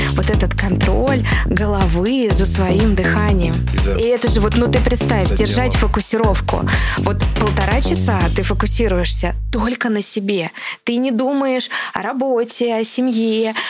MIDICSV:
0, 0, Header, 1, 3, 480
1, 0, Start_track
1, 0, Tempo, 491803
1, 327, Time_signature, 4, 2, 24, 8
1, 11576, End_track
2, 0, Start_track
2, 0, Title_t, "FM bass"
2, 0, Program_c, 0, 39
2, 0, Note_on_c, 0, 37, 102
2, 290, Note_off_c, 0, 37, 0
2, 328, Note_on_c, 0, 32, 99
2, 655, Note_off_c, 0, 32, 0
2, 703, Note_on_c, 0, 32, 88
2, 1010, Note_off_c, 0, 32, 0
2, 1048, Note_on_c, 0, 32, 100
2, 1375, Note_off_c, 0, 32, 0
2, 1424, Note_on_c, 0, 27, 102
2, 1904, Note_on_c, 0, 32, 98
2, 1919, Note_off_c, 0, 27, 0
2, 1985, Note_off_c, 0, 32, 0
2, 2248, Note_on_c, 0, 40, 95
2, 2575, Note_off_c, 0, 40, 0
2, 2625, Note_on_c, 0, 40, 88
2, 2931, Note_off_c, 0, 40, 0
2, 2969, Note_on_c, 0, 40, 96
2, 3296, Note_off_c, 0, 40, 0
2, 3344, Note_on_c, 0, 35, 100
2, 3825, Note_on_c, 0, 40, 99
2, 3839, Note_off_c, 0, 35, 0
2, 3905, Note_off_c, 0, 40, 0
2, 4168, Note_on_c, 0, 37, 96
2, 4495, Note_off_c, 0, 37, 0
2, 4544, Note_on_c, 0, 37, 90
2, 4850, Note_off_c, 0, 37, 0
2, 4888, Note_on_c, 0, 37, 99
2, 5215, Note_off_c, 0, 37, 0
2, 5263, Note_on_c, 0, 32, 98
2, 5744, Note_on_c, 0, 37, 95
2, 5758, Note_off_c, 0, 32, 0
2, 5824, Note_off_c, 0, 37, 0
2, 6088, Note_on_c, 0, 30, 94
2, 6415, Note_off_c, 0, 30, 0
2, 6463, Note_on_c, 0, 30, 85
2, 6770, Note_off_c, 0, 30, 0
2, 6807, Note_on_c, 0, 30, 94
2, 7135, Note_off_c, 0, 30, 0
2, 7184, Note_on_c, 0, 37, 93
2, 7491, Note_off_c, 0, 37, 0
2, 7663, Note_on_c, 0, 42, 93
2, 7970, Note_off_c, 0, 42, 0
2, 8008, Note_on_c, 0, 32, 95
2, 9409, Note_off_c, 0, 32, 0
2, 11576, End_track
3, 0, Start_track
3, 0, Title_t, "Drums"
3, 87, Note_on_c, 9, 46, 102
3, 89, Note_on_c, 9, 42, 64
3, 184, Note_off_c, 9, 46, 0
3, 186, Note_off_c, 9, 42, 0
3, 223, Note_on_c, 9, 42, 59
3, 224, Note_on_c, 9, 38, 41
3, 320, Note_off_c, 9, 42, 0
3, 322, Note_off_c, 9, 38, 0
3, 328, Note_on_c, 9, 36, 110
3, 328, Note_on_c, 9, 42, 81
3, 425, Note_off_c, 9, 36, 0
3, 426, Note_off_c, 9, 42, 0
3, 568, Note_on_c, 9, 38, 52
3, 568, Note_on_c, 9, 42, 65
3, 666, Note_off_c, 9, 38, 0
3, 666, Note_off_c, 9, 42, 0
3, 808, Note_on_c, 9, 36, 105
3, 809, Note_on_c, 9, 38, 110
3, 809, Note_on_c, 9, 42, 84
3, 905, Note_off_c, 9, 36, 0
3, 906, Note_off_c, 9, 38, 0
3, 906, Note_off_c, 9, 42, 0
3, 1049, Note_on_c, 9, 38, 54
3, 1049, Note_on_c, 9, 42, 64
3, 1146, Note_off_c, 9, 38, 0
3, 1146, Note_off_c, 9, 42, 0
3, 1288, Note_on_c, 9, 36, 113
3, 1289, Note_on_c, 9, 42, 86
3, 1385, Note_off_c, 9, 36, 0
3, 1386, Note_off_c, 9, 42, 0
3, 1529, Note_on_c, 9, 42, 65
3, 1626, Note_off_c, 9, 42, 0
3, 1768, Note_on_c, 9, 36, 101
3, 1768, Note_on_c, 9, 38, 112
3, 1768, Note_on_c, 9, 42, 82
3, 1865, Note_off_c, 9, 36, 0
3, 1865, Note_off_c, 9, 38, 0
3, 1865, Note_off_c, 9, 42, 0
3, 2008, Note_on_c, 9, 42, 66
3, 2106, Note_off_c, 9, 42, 0
3, 2248, Note_on_c, 9, 36, 107
3, 2248, Note_on_c, 9, 42, 81
3, 2346, Note_off_c, 9, 36, 0
3, 2346, Note_off_c, 9, 42, 0
3, 2488, Note_on_c, 9, 38, 54
3, 2488, Note_on_c, 9, 42, 63
3, 2586, Note_off_c, 9, 38, 0
3, 2586, Note_off_c, 9, 42, 0
3, 2728, Note_on_c, 9, 36, 98
3, 2728, Note_on_c, 9, 38, 110
3, 2728, Note_on_c, 9, 42, 81
3, 2826, Note_off_c, 9, 36, 0
3, 2826, Note_off_c, 9, 38, 0
3, 2826, Note_off_c, 9, 42, 0
3, 2969, Note_on_c, 9, 42, 64
3, 3066, Note_off_c, 9, 42, 0
3, 3104, Note_on_c, 9, 42, 42
3, 3202, Note_off_c, 9, 42, 0
3, 3208, Note_on_c, 9, 36, 107
3, 3208, Note_on_c, 9, 42, 83
3, 3306, Note_off_c, 9, 36, 0
3, 3306, Note_off_c, 9, 42, 0
3, 3449, Note_on_c, 9, 42, 60
3, 3547, Note_off_c, 9, 42, 0
3, 3585, Note_on_c, 9, 38, 43
3, 3683, Note_off_c, 9, 38, 0
3, 3688, Note_on_c, 9, 36, 92
3, 3689, Note_on_c, 9, 38, 107
3, 3689, Note_on_c, 9, 42, 81
3, 3786, Note_off_c, 9, 36, 0
3, 3787, Note_off_c, 9, 38, 0
3, 3787, Note_off_c, 9, 42, 0
3, 3929, Note_on_c, 9, 42, 63
3, 4027, Note_off_c, 9, 42, 0
3, 4065, Note_on_c, 9, 38, 42
3, 4163, Note_off_c, 9, 38, 0
3, 4168, Note_on_c, 9, 36, 104
3, 4169, Note_on_c, 9, 42, 77
3, 4265, Note_off_c, 9, 36, 0
3, 4267, Note_off_c, 9, 42, 0
3, 4409, Note_on_c, 9, 38, 51
3, 4409, Note_on_c, 9, 42, 64
3, 4507, Note_off_c, 9, 38, 0
3, 4507, Note_off_c, 9, 42, 0
3, 4648, Note_on_c, 9, 36, 96
3, 4648, Note_on_c, 9, 38, 106
3, 4648, Note_on_c, 9, 42, 83
3, 4745, Note_off_c, 9, 36, 0
3, 4746, Note_off_c, 9, 38, 0
3, 4746, Note_off_c, 9, 42, 0
3, 4888, Note_on_c, 9, 38, 53
3, 4888, Note_on_c, 9, 42, 63
3, 4986, Note_off_c, 9, 38, 0
3, 4986, Note_off_c, 9, 42, 0
3, 5127, Note_on_c, 9, 36, 101
3, 5129, Note_on_c, 9, 42, 82
3, 5225, Note_off_c, 9, 36, 0
3, 5226, Note_off_c, 9, 42, 0
3, 5367, Note_on_c, 9, 42, 63
3, 5465, Note_off_c, 9, 42, 0
3, 5607, Note_on_c, 9, 38, 109
3, 5607, Note_on_c, 9, 42, 78
3, 5608, Note_on_c, 9, 36, 93
3, 5705, Note_off_c, 9, 36, 0
3, 5705, Note_off_c, 9, 38, 0
3, 5705, Note_off_c, 9, 42, 0
3, 5848, Note_on_c, 9, 42, 64
3, 5945, Note_off_c, 9, 42, 0
3, 6086, Note_on_c, 9, 37, 59
3, 6087, Note_on_c, 9, 42, 80
3, 6088, Note_on_c, 9, 36, 104
3, 6184, Note_off_c, 9, 37, 0
3, 6185, Note_off_c, 9, 36, 0
3, 6185, Note_off_c, 9, 42, 0
3, 6328, Note_on_c, 9, 38, 53
3, 6328, Note_on_c, 9, 42, 62
3, 6426, Note_off_c, 9, 38, 0
3, 6426, Note_off_c, 9, 42, 0
3, 6568, Note_on_c, 9, 36, 93
3, 6568, Note_on_c, 9, 38, 105
3, 6568, Note_on_c, 9, 42, 80
3, 6665, Note_off_c, 9, 36, 0
3, 6666, Note_off_c, 9, 38, 0
3, 6666, Note_off_c, 9, 42, 0
3, 6808, Note_on_c, 9, 42, 71
3, 6906, Note_off_c, 9, 42, 0
3, 7048, Note_on_c, 9, 36, 102
3, 7048, Note_on_c, 9, 38, 94
3, 7048, Note_on_c, 9, 42, 75
3, 7145, Note_off_c, 9, 36, 0
3, 7146, Note_off_c, 9, 38, 0
3, 7146, Note_off_c, 9, 42, 0
3, 7185, Note_on_c, 9, 38, 95
3, 7185, Note_on_c, 9, 42, 70
3, 7282, Note_off_c, 9, 38, 0
3, 7282, Note_off_c, 9, 42, 0
3, 7288, Note_on_c, 9, 38, 94
3, 7288, Note_on_c, 9, 42, 73
3, 7386, Note_off_c, 9, 38, 0
3, 7386, Note_off_c, 9, 42, 0
3, 7424, Note_on_c, 9, 38, 94
3, 7424, Note_on_c, 9, 42, 71
3, 7521, Note_off_c, 9, 38, 0
3, 7521, Note_off_c, 9, 42, 0
3, 7527, Note_on_c, 9, 38, 107
3, 7527, Note_on_c, 9, 42, 79
3, 7528, Note_on_c, 9, 36, 92
3, 7625, Note_off_c, 9, 38, 0
3, 7625, Note_off_c, 9, 42, 0
3, 7626, Note_off_c, 9, 36, 0
3, 7768, Note_on_c, 9, 42, 62
3, 7865, Note_off_c, 9, 42, 0
3, 7903, Note_on_c, 9, 38, 41
3, 8001, Note_off_c, 9, 38, 0
3, 8008, Note_on_c, 9, 36, 91
3, 8008, Note_on_c, 9, 46, 79
3, 8106, Note_off_c, 9, 36, 0
3, 8106, Note_off_c, 9, 46, 0
3, 11576, End_track
0, 0, End_of_file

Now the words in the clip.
вот этот контроль головы за своим дыханием. И, за... и это же вот, ну ты представь, держать тело. фокусировку. Вот полтора часа ты фокусируешься только на себе. Ты не думаешь о работе, о семье,